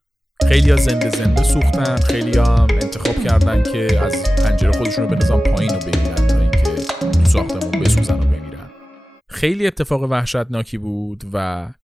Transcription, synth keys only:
0.40 0.87 D#5 medium
0.88 1.38 D#5 loud
1.36 1.86 F5 loud
1.84 2.34 C#5 medium
2.32 3.01 A#4 medium
3.52 4.02 C5 medium
4.00 4.25 C#5 medium
4.24 4.63 D#5 loud
4.65 4.73 E5 medium
4.72 5.22 D#5 loud
5.20 5.70 C#5 loud
5.68 6.18 E5 loud
6.16 6.85 C#5 medium

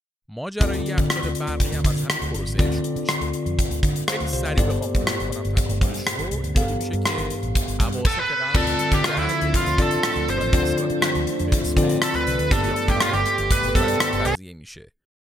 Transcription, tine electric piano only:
0.60 1.31 D3 medium
0.60 2.55 C4 medium
0.60 2.55 F4 medium
0.60 2.56 A4 medium
0.60 2.56 D5 medium
2.58 3.30 D3 medium
2.58 4.53 C4 medium
2.58 4.53 F4 medium
2.58 4.05 A4 medium
2.58 4.06 D5 medium
4.08 4.32 C5 medium
4.08 4.32 F5 medium
4.33 4.56 G4 medium
4.33 4.80 C5 medium
4.56 5.28 G2 medium
4.56 6.51 B3 medium
4.56 6.52 G4 medium
4.56 6.52 A4 medium
4.56 6.53 D5 medium
6.55 7.26 G2 medium
6.55 8.01 B3 medium
6.55 8.02 G4 medium
6.55 8.02 A4 medium
6.55 8.02 F5 medium
8.54 9.25 D3 medium
8.54 9.25 C4 medium
8.54 9.26 F4 medium
8.54 9.26 A4 medium
8.54 9.26 D5 medium
9.78 10.32 C4 medium
9.78 10.32 F4 medium
9.78 10.32 A4 medium
9.78 10.32 D5 medium
10.52 11.23 D3 medium
10.52 11.24 C4 medium
10.52 11.24 F4 medium
10.52 11.24 A4 medium
10.52 11.24 D5 medium
11.76 12.30 C4 medium
11.76 12.30 F4 medium
11.76 12.30 A4 medium
11.76 12.31 D5 medium
12.51 13.22 G2 medium
12.51 13.22 B3 medium
12.51 13.22 G4 medium
12.51 13.23 A4 medium
12.51 13.23 D5 medium
13.75 14.28 B3 medium
13.75 14.29 G4 medium
13.75 14.29 A4 medium
13.75 13.82 C5 medium
13.82 14.32 D5 medium

